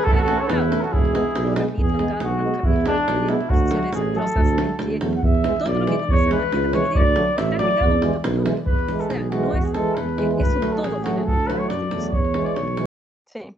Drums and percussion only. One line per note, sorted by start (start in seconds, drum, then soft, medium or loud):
0.07 davul low medium
0.19 davul high soft
0.28 davul high medium
0.49 davul high medium
0.62 davul high soft
0.72 davul high medium
0.84 davul high soft
0.94 davul low medium
1.05 davul high soft
1.15 davul high medium
1.36 davul high medium
1.47 davul high soft
1.56 davul high medium
1.68 davul high soft
1.78 davul low medium
1.90 davul high soft
1.99 davul high soft
2.11 davul high soft
2.20 davul high medium
2.54 davul high soft
2.63 davul low medium
2.76 davul high soft
2.86 davul high medium
2.98 davul high soft
3.08 davul high medium
3.29 davul high medium
3.41 davul high soft
3.50 davul low medium
3.71 davul high medium
3.83 davul high soft
3.92 davul high medium
4.26 davul high soft
4.36 davul low medium
4.48 davul high soft
4.58 davul high medium
4.69 davul high soft
4.79 davul high medium
4.91 davul high soft
5.01 davul high medium
5.13 davul high soft
5.23 davul low medium
5.35 davul high soft
5.44 davul high medium
5.56 davul high soft
5.66 davul high medium
5.87 davul high medium
5.99 davul high soft
6.09 davul low medium
6.21 davul high soft
6.31 davul high medium
6.42 davul high soft
6.52 davul high medium
6.73 davul high medium
6.85 davul high soft
6.95 davul low medium
7.07 davul high soft
7.16 davul high medium
7.28 davul high soft
7.38 davul high medium
7.59 davul high medium
7.71 davul high soft
7.80 davul low medium
8.02 davul high medium
8.14 davul high soft
8.24 davul high medium
8.36 davul high soft
8.46 davul high medium
8.57 davul high soft
8.66 davul low medium
8.79 davul high soft
8.88 davul high soft
9.01 davul high soft
9.10 davul high medium
9.22 davul high soft
9.32 davul high medium
9.43 davul high soft
9.53 davul low medium
9.65 davul high soft
9.74 davul high medium
9.87 davul high soft
9.97 davul high medium
10.09 davul high soft
10.18 davul high medium
10.31 davul high soft
10.40 davul low medium
10.53 davul high soft
10.62 davul high medium
10.75 davul high soft
10.84 davul high medium
10.96 davul high soft
11.06 davul high medium
11.18 davul high soft
11.28 davul low medium
11.40 davul high soft
11.50 davul high medium
11.70 davul high medium
11.82 davul high soft
11.91 davul high soft
12.04 davul high soft
12.13 davul low medium
12.25 davul high soft
12.34 davul high medium
12.46 davul high soft
12.56 davul high soft
12.67 davul high soft
12.77 davul high medium